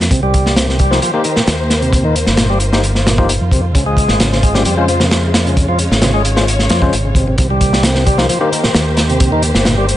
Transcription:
0.00 snare, closed hi-hat
0.11 C2 C3 D#3 A#3 G4 C5, kick, closed hi-hat
0.23 G3
0.34 kick, closed hi-hat
0.46 snare
0.56 C3, snare, closed hi-hat
0.68 C3, snare
0.79 G3, kick, closed hi-hat
0.91 F3 A#3 D#4 G4 C5, snare
1.02 F3, closed hi-hat
1.14 A#3 D#4 G4 C5
1.24 D#3, closed hi-hat
1.36 A#2, muted fingered electric bass stroke, snare
1.47 D#2, snare, closed hi-hat
1.70 snare, closed hi-hat
1.82 C3, closed hi-hat
1.93 F4, kick, closed hi-hat
2.05 D#3
2.16 closed hi-hat
2.26 G1, snare
2.37 A#2, snare, closed hi-hat
2.50 G3
2.60 closed hi-hat
2.73 A#3 D#4 G4 C5, snare
2.83 closed hi-hat
2.95 snare
3.06 A#2, snare, closed hi-hat
3.18 F3 A#3 D#4 G4 C5, kick
3.29 closed hi-hat
3.41 F2
3.51 C3, kick, closed hi-hat
3.75 C#2 C#3 G#3 C5, kick, closed hi-hat
3.86 G#3
3.97 kick, closed hi-hat
4.08 G#1, snare
4.20 C#3, snare, closed hi-hat
4.32 C#3, snare
4.43 G#3, kick, closed hi-hat
4.55 G3 G#3 C#4 F4 C5, snare
4.65 F2 G3, closed hi-hat
4.77 G#3 C#4 F4 C5
4.88 F3, closed hi-hat
5.00 C3, snare
5.11 snare, closed hi-hat
5.34 snare, closed hi-hat
5.46 C#3, closed hi-hat
5.57 C#5, kick, closed hi-hat
5.68 F3
5.79 closed hi-hat
5.91 G#1, snare
6.02 C3, snare, closed hi-hat
6.14 G#3
6.25 closed hi-hat
6.36 G#3 C#4 F4 C5, snare
6.48 closed hi-hat
6.59 snare
6.69 F2 F3, snare, closed hi-hat
6.82 C#3 G#3 C#4 F4 C5, kick
6.93 G#1, closed hi-hat
7.05 C#3
7.15 C3, kick, closed hi-hat
7.28 C3
7.38 C2 C3 D#3 A#3 G4 C5, kick, closed hi-hat
7.50 G3
7.61 kick, closed hi-hat
7.73 snare
7.83 C3, snare, closed hi-hat
7.95 C3, snare
8.06 G3, kick, closed hi-hat
8.18 F3 A#3 D#4 G4 C5, snare
8.29 F3, closed hi-hat
8.41 A#3 D#4 G4 C5
8.52 D#3, closed hi-hat
8.63 A#2, muted fingered electric bass stroke, snare
8.74 D#2, snare, closed hi-hat
8.97 snare, closed hi-hat
9.09 C3, closed hi-hat
9.20 kick, closed hi-hat
9.32 D#3
9.42 closed hi-hat
9.55 G1, snare
9.65 A#2, snare, closed hi-hat
9.78 G3
9.89 closed hi-hat

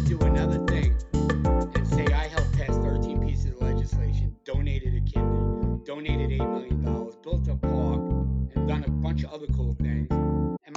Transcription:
Already playing: D2
0.06 mid tom, shaker
0.21 D2 F3 C4 D4 A4, kick, shaker
0.37 shaker
0.52 shaker
0.68 C2, cross-stick, shaker
0.83 kick, shaker
0.99 shaker
1.14 D2 F3 C4 D4 A4, open hi-hat, shaker
1.30 cross-stick, shaker
1.44 F3 C4 D4 A4, kick, shaker
1.61 shaker
1.75 A1, cross-stick, shaker
1.91 F3 C4 D4 A4, mid tom, shaker
2.06 kick, cross-stick, shaker
2.23 shaker
2.37 F1, cross-stick, open hi-hat, shaker
2.53 mid tom, shaker
2.68 G1 G3 A#3 F4 A4
3.15 F1
3.61 G1 G3 A#3 F4 A4
3.92 G1
4.54 F1
4.85 G1
5.16 G1 G3 A#3 F4 A4
5.63 A#1
6.08 C2 G3 A#3 F4 A4
6.39 G3 A#3 F4 A4
6.71 D2
6.86 G3 A#3 F4 A4
7.32 C2
7.63 D2 F3 C4 D4 A4
8.10 C2
8.56 D2 F3 C4 D4 A4
8.87 D2
9.49 C2
9.80 D2
10.10 D2 F3 C4 D4 A4

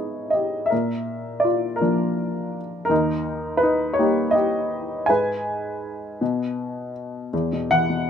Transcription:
Already playing: G#2 G#3 B3 D#4 E4 G#4 B4 C#5 D#5
0.30 G4 D#5
0.66 E5
0.70 A#2 A#4
1.40 D5
1.45 F4
1.76 A#4
1.81 F3 A#3 D4
2.85 A#4
2.89 D#2 D#4
3.57 B4
3.63 D#4
3.94 C#5
3.99 G3 A#3 D#4 G4
4.31 D#5
4.35 G4
5.06 G#2 B4 G#5
6.21 B2
7.33 E2
7.53 B2
7.71 E3 F#5
7.89 B2

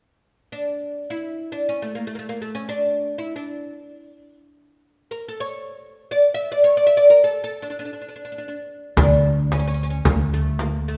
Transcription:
0.52 D4
1.10 E4
1.52 D4
1.69 C#4
1.82 A3
1.95 A#3
2.07 A3
2.15 A3 A#3
2.29 A#3
2.42 A3
2.55 C#4
2.69 D4
3.18 E4
3.36 D4
5.11 A#4
5.28 A4
5.40 C#5
6.11 D5
6.34 E5
6.52 D5
6.64 C#5
6.77 D5
6.87 E5
6.97 D5
7.10 A#4
7.24 A4
7.44 A4
7.62 D4
7.70 D4
7.79 D4
7.85 D4
7.93 D4
8.01 D4
8.08 D4
8.16 D4
8.25 D4
8.32 D4
8.38 D4
8.48 D4
8.97 D2 D4, frame drum
9.52 C#4, frame drum
9.59 C#4
9.67 C#4
9.74 C#4
9.83 C#4
9.90 C#4
10.05 D2 A#3, frame drum
10.34 A3
10.59 A#3, frame drum
10.88 A3

